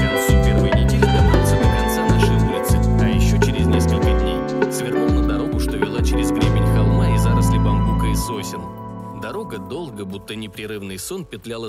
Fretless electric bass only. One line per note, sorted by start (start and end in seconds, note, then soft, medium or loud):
0.29 0.64 C2 medium
0.73 1.20 C2 loud
1.19 1.54 G1 medium
1.63 1.72 A1 loud
2.08 2.44 A1 medium
2.69 3.04 A1 medium
3.13 3.48 A1 loud
3.58 3.93 E2 medium
6.42 8.18 A1 medium